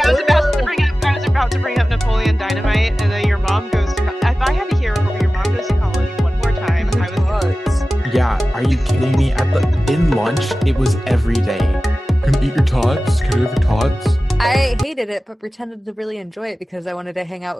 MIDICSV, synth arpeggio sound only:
0, 0, Header, 1, 2, 480
1, 0, Start_track
1, 0, Tempo, 491803
1, 759, Time_signature, 4, 2, 24, 8
1, 14475, End_track
2, 0, Start_track
2, 0, Title_t, "Synth arpeggio sound"
2, 0, Program_c, 0, 84
2, 39, Note_on_c, 0, 66, 75
2, 93, Note_off_c, 0, 66, 0
2, 279, Note_on_c, 0, 66, 78
2, 301, Note_off_c, 0, 66, 0
2, 519, Note_on_c, 0, 68, 98
2, 555, Note_off_c, 0, 68, 0
2, 759, Note_on_c, 0, 66, 80
2, 813, Note_off_c, 0, 66, 0
2, 998, Note_on_c, 0, 66, 75
2, 1021, Note_off_c, 0, 66, 0
2, 1238, Note_on_c, 0, 68, 96
2, 1275, Note_off_c, 0, 68, 0
2, 1478, Note_on_c, 0, 66, 77
2, 1533, Note_off_c, 0, 66, 0
2, 1719, Note_on_c, 0, 66, 82
2, 1741, Note_off_c, 0, 66, 0
2, 1959, Note_on_c, 0, 78, 75
2, 1981, Note_off_c, 0, 78, 0
2, 2199, Note_on_c, 0, 64, 80
2, 2235, Note_off_c, 0, 64, 0
2, 2438, Note_on_c, 0, 61, 73
2, 2475, Note_off_c, 0, 61, 0
2, 2578, Note_on_c, 0, 61, 77
2, 2597, Note_off_c, 0, 61, 0
2, 2679, Note_on_c, 0, 68, 100
2, 2715, Note_off_c, 0, 68, 0
2, 2920, Note_on_c, 0, 66, 77
2, 2974, Note_off_c, 0, 66, 0
2, 3159, Note_on_c, 0, 68, 95
2, 3195, Note_off_c, 0, 68, 0
2, 3398, Note_on_c, 0, 68, 100
2, 3435, Note_off_c, 0, 68, 0
2, 3639, Note_on_c, 0, 66, 82
2, 3693, Note_off_c, 0, 66, 0
2, 3878, Note_on_c, 0, 68, 102
2, 3915, Note_off_c, 0, 68, 0
2, 4118, Note_on_c, 0, 68, 99
2, 4155, Note_off_c, 0, 68, 0
2, 4358, Note_on_c, 0, 66, 75
2, 4413, Note_off_c, 0, 66, 0
2, 4598, Note_on_c, 0, 68, 102
2, 4635, Note_off_c, 0, 68, 0
2, 4839, Note_on_c, 0, 68, 101
2, 4875, Note_off_c, 0, 68, 0
2, 5078, Note_on_c, 0, 66, 80
2, 5133, Note_off_c, 0, 66, 0
2, 5318, Note_on_c, 0, 68, 97
2, 5355, Note_off_c, 0, 68, 0
2, 5559, Note_on_c, 0, 68, 100
2, 5595, Note_off_c, 0, 68, 0
2, 5799, Note_on_c, 0, 66, 75
2, 5853, Note_off_c, 0, 66, 0
2, 6037, Note_on_c, 0, 68, 101
2, 6074, Note_off_c, 0, 68, 0
2, 6278, Note_on_c, 0, 68, 96
2, 6315, Note_off_c, 0, 68, 0
2, 6518, Note_on_c, 0, 66, 81
2, 6573, Note_off_c, 0, 66, 0
2, 6758, Note_on_c, 0, 68, 101
2, 6795, Note_off_c, 0, 68, 0
2, 6998, Note_on_c, 0, 68, 96
2, 7035, Note_off_c, 0, 68, 0
2, 7237, Note_on_c, 0, 66, 76
2, 7292, Note_off_c, 0, 66, 0
2, 7478, Note_on_c, 0, 68, 103
2, 7515, Note_off_c, 0, 68, 0
2, 7718, Note_on_c, 0, 68, 98
2, 7755, Note_off_c, 0, 68, 0
2, 7957, Note_on_c, 0, 66, 83
2, 8012, Note_off_c, 0, 66, 0
2, 8198, Note_on_c, 0, 68, 100
2, 8235, Note_off_c, 0, 68, 0
2, 8438, Note_on_c, 0, 68, 100
2, 8475, Note_off_c, 0, 68, 0
2, 8678, Note_on_c, 0, 66, 75
2, 8733, Note_off_c, 0, 66, 0
2, 8918, Note_on_c, 0, 68, 100
2, 8955, Note_off_c, 0, 68, 0
2, 9158, Note_on_c, 0, 68, 103
2, 9195, Note_off_c, 0, 68, 0
2, 9399, Note_on_c, 0, 66, 86
2, 9453, Note_off_c, 0, 66, 0
2, 9640, Note_on_c, 0, 66, 75
2, 9661, Note_off_c, 0, 66, 0
2, 9879, Note_on_c, 0, 69, 81
2, 9915, Note_off_c, 0, 69, 0
2, 10120, Note_on_c, 0, 66, 72
2, 10141, Note_off_c, 0, 66, 0
2, 10360, Note_on_c, 0, 66, 80
2, 10414, Note_off_c, 0, 66, 0
2, 10498, Note_on_c, 0, 73, 76
2, 10524, Note_off_c, 0, 73, 0
2, 10599, Note_on_c, 0, 68, 103
2, 10635, Note_off_c, 0, 68, 0
2, 10839, Note_on_c, 0, 68, 98
2, 10875, Note_off_c, 0, 68, 0
2, 11080, Note_on_c, 0, 66, 73
2, 11134, Note_off_c, 0, 66, 0
2, 11217, Note_on_c, 0, 73, 76
2, 11244, Note_off_c, 0, 73, 0
2, 11319, Note_on_c, 0, 68, 101
2, 11355, Note_off_c, 0, 68, 0
2, 11559, Note_on_c, 0, 68, 99
2, 11595, Note_off_c, 0, 68, 0
2, 11800, Note_on_c, 0, 66, 79
2, 11854, Note_off_c, 0, 66, 0
2, 11939, Note_on_c, 0, 73, 76
2, 11965, Note_off_c, 0, 73, 0
2, 12040, Note_on_c, 0, 68, 99
2, 12076, Note_off_c, 0, 68, 0
2, 12279, Note_on_c, 0, 68, 99
2, 12315, Note_off_c, 0, 68, 0
2, 12519, Note_on_c, 0, 66, 76
2, 12573, Note_off_c, 0, 66, 0
2, 12658, Note_on_c, 0, 73, 76
2, 12684, Note_off_c, 0, 73, 0
2, 12758, Note_on_c, 0, 68, 100
2, 12795, Note_off_c, 0, 68, 0
2, 12999, Note_on_c, 0, 68, 98
2, 13035, Note_off_c, 0, 68, 0
2, 13239, Note_on_c, 0, 66, 85
2, 13293, Note_off_c, 0, 66, 0
2, 13377, Note_on_c, 0, 73, 79
2, 13404, Note_off_c, 0, 73, 0
2, 13480, Note_on_c, 0, 68, 100
2, 13516, Note_off_c, 0, 68, 0
2, 13719, Note_on_c, 0, 68, 103
2, 13755, Note_off_c, 0, 68, 0
2, 13959, Note_on_c, 0, 66, 74
2, 14013, Note_off_c, 0, 66, 0
2, 14098, Note_on_c, 0, 73, 77
2, 14124, Note_off_c, 0, 73, 0
2, 14198, Note_on_c, 0, 68, 101
2, 14235, Note_off_c, 0, 68, 0
2, 14438, Note_on_c, 0, 68, 102
2, 14475, Note_off_c, 0, 68, 0
2, 14475, End_track
0, 0, End_of_file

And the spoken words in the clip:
I was about to bring up. I was about to bring up Napoleon Dynamite, and then your mom goes to. Co- if I had to hear your mom goes to college one more time, Your I was. Gonna. Yeah. Are you kidding me? At the in lunch, it was every day. Gonna eat your tots? Can I have your tots? I hated it, but pretended to really enjoy it because I wanted to hang out